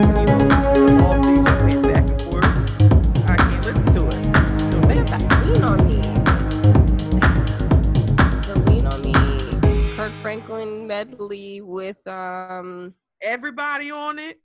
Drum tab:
CC |----------------|----------------|----------------|----------------|
HH |xxoxxxooxxoxxxox|xxoxxxooxxoxxxox|xxoxxxoxxxoxxxox|xxoxxxooxxoxxxox|
CP |----x-------x---|----x-------x---|----x-------x---|----x-------x---|
T2 |--o----o----o---|o----o----o----o|----o----o----o-|---o----o----o--|
BD |o---o---o---o---|o---o---o---o---|o---o---o---o---|o---o---o---o---|

CC |----------------|x---------------|
HH |xxoxxxoxxxoxxxox|----------------|
CP |----x-------x---|----------------|
T2 |--o----o----o---|----------------|
BD |o---o---o---o---|o---------------|